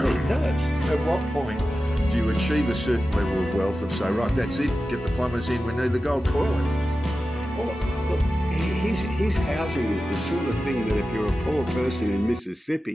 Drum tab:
CC |----------------|----------------|x---------------|----------------|
RD |x-x-x-x-x-x-xxx-|x-x-x-x-x-x-----|--xxx-x-x-x-x-x-|x-x-x-x-x-x-xxx-|
SD |----o-------o---|----o-------o---|----o-------o---|----o-------o---|
T2 |----------------|--------------o-|----------------|----------------|
FT |----------------|---------------o|----------------|----------------|
BD |o-------o-o-----|o-----o-o-o-----|o-------o-o-----|o-------o-o-----|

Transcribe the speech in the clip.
think it does. At what point do you achieve a certain level of wealth and say, right, that's it, get the plumbers in, we need the gold toilet? Oh, well, his his housing is the sort of thing that if you're a poor person in Mississippi,